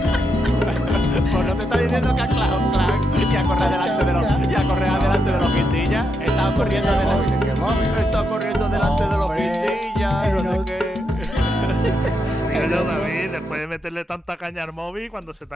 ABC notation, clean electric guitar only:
X:1
M:4/4
L:1/8
Q:1/4=106
K:Am
V:1 name="Clean electric guitar"
[DF^GB]3 [DFGB]3 z2 | [DEGB]3 [DEGB]4- [DEGB] | [DEGB]3 [DEGB]3 [DEGB]2 | [CEGA]3 [CEGA]4- [CEGA] |
z8 | [CEGB]8 |]